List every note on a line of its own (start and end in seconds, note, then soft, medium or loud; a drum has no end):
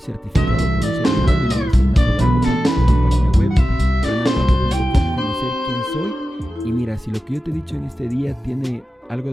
0.35 0.46 C2 medium
0.35 1.00 E3 medium
0.35 1.00 A3 medium
0.35 0.65 C4 medium
0.35 1.00 D4 medium
0.35 1.00 F#4 medium
0.35 0.85 E5 medium
0.35 kick medium
0.35 closed hi-hat medium
0.47 0.57 A1 medium
0.59 0.79 C2 medium
0.59 closed hi-hat medium
0.82 1.11 E4 medium
0.82 1.07 D5 medium
0.82 closed hi-hat medium
1.04 1.36 E3 medium
1.04 1.37 A3 medium
1.04 1.37 D4 medium
1.04 1.37 F#4 medium
1.04 1.27 C5 medium
1.04 snare medium
1.04 closed hi-hat medium
1.16 1.66 C2 medium
1.27 1.42 F#4 medium
1.27 1.70 E5 medium
1.27 kick medium
1.27 closed hi-hat medium
1.50 1.79 E4 medium
1.50 closed hi-hat medium
1.73 1.93 C2 medium
1.73 kick medium
1.73 closed hi-hat medium
1.96 2.06 B1 medium
1.96 2.11 D4 medium
1.96 2.18 D5 loud
1.96 kick medium
1.96 closed hi-hat medium
2.07 2.17 A1 medium
2.19 2.39 B1 medium
2.19 2.84 E3 soft
2.19 2.84 A3 soft
2.19 2.48 B3 medium
2.19 2.84 D4 soft
2.19 2.84 F#4 medium
2.19 2.46 B4 medium
2.19 closed hi-hat medium
2.42 2.66 A4 medium
2.42 snare soft
2.42 closed hi-hat soft
2.65 2.80 E4 medium
2.65 3.31 B4 medium
2.65 snare loud
2.65 closed hi-hat medium
2.76 3.26 B1 medium
2.87 3.52 E3 medium
2.87 3.52 A3 medium
2.87 3.17 D4 medium
2.87 3.53 D4 medium
2.87 3.53 F#4 medium
2.87 kick medium
2.87 closed hi-hat medium
3.11 closed hi-hat medium
3.34 3.54 G2 medium
3.34 3.49 E4 medium
3.34 kick medium
3.34 closed hi-hat medium
3.50 3.61 F#5 medium
3.56 3.67 C2 medium
3.56 3.87 C4 medium
3.56 4.06 E5 medium
3.56 kick medium
3.56 closed hi-hat medium
3.69 3.78 A1 medium
3.79 4.00 C2 medium
3.79 closed hi-hat soft
4.03 4.32 E4 medium
4.03 4.29 D5 medium
4.03 snare soft
4.03 closed hi-hat medium
4.26 4.74 C5 medium
4.26 snare medium
4.26 closed hi-hat medium
4.36 4.86 C2 medium
4.48 4.64 F#4 medium
4.48 kick medium
4.48 closed hi-hat medium
4.71 5.01 E4 medium
4.71 5.17 G5 medium
4.71 closed hi-hat medium
4.95 5.14 E2 medium
4.95 kick medium
4.95 snare soft
4.95 closed hi-hat medium
5.18 5.32 D4 medium
5.18 6.28 C5 medium
5.40 5.69 C4 medium
5.87 6.01 E4 medium
6.09 6.38 D4 medium
6.56 6.70 E4 medium